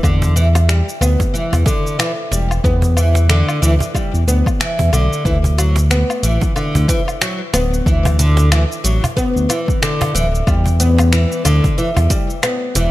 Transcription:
0.03 E2 D3, kick, low woodblock, shaker
0.22 cajon bass, shaker
0.36 E3, shaker
0.55 cajon slap, low woodblock, shaker
0.69 G3, finger snap, shaker
0.89 shaker
1.01 D2 B3, low woodblock, shaker
1.20 cajon bass, kick, cajon slap, shaker
1.34 E3, shaker
1.53 E2, cajon bass, low woodblock, shaker
1.66 D3, kick, cajon slap, shaker
1.87 shaker
1.99 E3, finger snap, low woodblock, shaker
2.31 E1 G3, cajon slap, shaker
2.51 low woodblock, shaker
2.64 E2 B3, kick, shaker
2.82 cajon bass, shaker
2.97 E3, low woodblock, shaker
3.15 cajon slap, shaker
3.29 D3, finger snap, shaker
3.49 low woodblock, shaker
3.62 D2 E3, shaker
3.80 cajon bass, cajon slap, shaker
3.95 G3, kick, low woodblock, shaker
4.14 E2, shaker
4.27 D2 B3, shaker
4.46 kick, low woodblock, shaker
4.60 E3, finger snap, shaker
4.79 E2, cajon bass, cajon slap
4.92 B1 D3, low woodblock, shaker
5.13 shaker
5.25 D2 E3, kick, shaker
5.44 cajon bass, shaker
5.58 F#3, closed hi-hat, low woodblock, shaker
5.76 cajon slap, shaker
5.91 B3, finger snap, shaker
6.10 low woodblock, shaker
6.23 A1 E3, closed hi-hat, shaker
6.41 cajon bass, kick, cajon slap, shaker
6.56 D3, low woodblock, shaker
6.75 D2, cajon bass, shaker
6.88 E3, kick, cajon slap, closed hi-hat, shaker
7.08 low woodblock, shaker
7.21 F#3, finger snap, shaker
7.54 D1 B3, cajon slap, closed hi-hat, low woodblock, shaker
7.74 shaker
7.86 D2 E3, kick, shaker
8.05 cajon bass, low woodblock, shaker
8.19 D3, closed hi-hat, shaker
8.37 cajon slap, shaker
8.52 E3, finger snap, low woodblock, shaker
8.72 shaker
8.84 A1 F#3, closed hi-hat, shaker
9.04 cajon bass, cajon slap, low woodblock, shaker
9.17 B3, kick, shaker
9.36 D2, shaker
9.49 E3, closed hi-hat, low woodblock, shaker
9.68 kick, shaker
9.82 D3, finger snap, shaker
10.01 cajon bass, cajon slap, low woodblock
10.14 D1 E3, closed hi-hat, shaker
10.35 shaker
10.47 E2 G3, kick, low woodblock, shaker
10.66 cajon bass, shaker
10.80 B3, closed hi-hat, shaker
10.98 cajon slap, low woodblock, shaker
11.12 E3, finger snap, shaker
11.32 shaker
11.45 D2 D3, closed hi-hat, low woodblock, shaker
11.64 kick, cajon bass, cajon slap, shaker
11.78 E3, shaker
11.97 E2, cajon bass, low woodblock, shaker
12.10 G3, kick, cajon slap, closed hi-hat, shaker
12.30 shaker
12.43 B3, finger snap, low woodblock, shaker
12.75 E1 E3, cajon slap, closed hi-hat, shaker

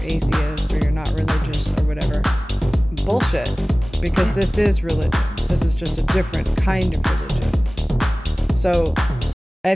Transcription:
0.10 G1, closed hi-hat, open hi-hat
0.22 G1, closed hi-hat, mid tom
0.33 kick, snare, clap, closed hi-hat
0.57 G1, closed hi-hat, open hi-hat
0.70 G1, snare, closed hi-hat
0.81 kick, closed hi-hat, mid tom
1.05 G1, closed hi-hat, open hi-hat
1.18 G1, closed hi-hat
1.29 kick, snare, clap, closed hi-hat
1.42 mid tom
1.53 G1, open hi-hat
1.66 G1, snare, closed hi-hat
1.77 kick, closed hi-hat
2.01 G1, snare, closed hi-hat, mid tom, open hi-hat
2.14 G1, closed hi-hat
2.25 kick, snare, clap, closed hi-hat
2.49 G1, closed hi-hat, open hi-hat
2.62 G1, snare, closed hi-hat, mid tom
2.73 kick, closed hi-hat
2.97 G1, closed hi-hat, open hi-hat
3.10 G2, closed hi-hat
3.21 kick, snare, clap, closed hi-hat, mid tom
3.34 closed hi-hat
3.45 G1, closed hi-hat, open hi-hat
3.58 G1, snare, closed hi-hat
3.69 kick, closed hi-hat, mid tom
3.82 snare
3.93 D#1, closed hi-hat, open hi-hat
4.06 D#1, closed hi-hat
4.17 kick, snare, clap, closed hi-hat
4.30 mid tom
4.41 D#1, closed hi-hat, open hi-hat
4.54 D#1, snare, closed hi-hat
4.66 kick, closed hi-hat
4.89 D#1, closed hi-hat, mid tom, open hi-hat
5.02 D#1, closed hi-hat
5.13 kick, snare, clap, closed hi-hat
5.38 D#1, open hi-hat
5.50 D#1, snare, closed hi-hat, mid tom
5.62 kick, closed hi-hat
5.86 D#1, snare, closed hi-hat, open hi-hat
5.98 D#1, closed hi-hat
6.09 kick, snare, clap, closed hi-hat, mid tom
6.33 D#1, closed hi-hat, open hi-hat
6.46 D#1, snare, closed hi-hat
6.58 kick, closed hi-hat
6.70 mid tom
6.81 D#1, closed hi-hat, open hi-hat
6.94 D#1, closed hi-hat
7.06 kick, snare, clap, closed hi-hat
7.18 closed hi-hat
7.29 D#1, closed hi-hat, mid tom, open hi-hat
7.42 D#1, snare, closed hi-hat
7.54 kick, closed hi-hat
7.66 snare
7.77 D#1, closed hi-hat, open hi-hat
7.90 D#1, closed hi-hat, mid tom
8.02 kick, snare, clap, closed hi-hat
8.25 D#1, closed hi-hat, open hi-hat
8.38 D#1, snare, closed hi-hat
8.49 kick, closed hi-hat, mid tom
8.73 D#1, closed hi-hat, open hi-hat
8.86 D#1, closed hi-hat
8.97 kick, snare, clap, closed hi-hat
9.10 mid tom
9.21 D#1, open hi-hat

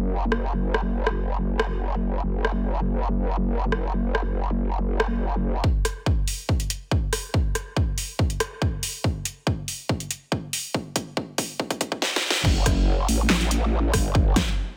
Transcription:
Already playing: F#1
0.32 cross-stick
0.74 cross-stick
1.07 cross-stick
1.60 cross-stick
2.23 F#1
2.45 cross-stick
3.72 cross-stick
4.15 cross-stick
5.00 cross-stick
5.64 kick
5.85 cross-stick, closed hi-hat
6.06 kick
6.28 open hi-hat
6.49 kick
6.60 closed hi-hat
6.70 closed hi-hat
6.91 kick
7.13 cross-stick, open hi-hat
7.34 kick
7.55 cross-stick, closed hi-hat
7.77 kick
7.98 open hi-hat
8.19 kick
8.30 closed hi-hat
8.40 cross-stick, closed hi-hat
8.62 kick
8.83 open hi-hat
9.04 kick
9.25 closed hi-hat
9.47 kick
9.68 open hi-hat
9.89 kick
10.00 closed hi-hat
10.11 closed hi-hat
10.32 kick
10.53 open hi-hat
10.74 kick
10.96 kick, closed hi-hat
11.17 kick
11.38 kick, open hi-hat
11.60 kick
11.70 kick, closed hi-hat
11.81 kick, closed hi-hat
11.92 kick
12.02 snare
12.16 snare
12.30 snare
12.45 F#1, kick, crash
12.66 F#1, kick, cross-stick, closed hi-hat
13.08 A1, open hi-hat
13.30 snare, clap
13.41 closed hi-hat
13.51 closed hi-hat
13.94 G1, kick, cross-stick, open hi-hat
14.15 kick
14.36 kick, cross-stick, snare, closed hi-hat

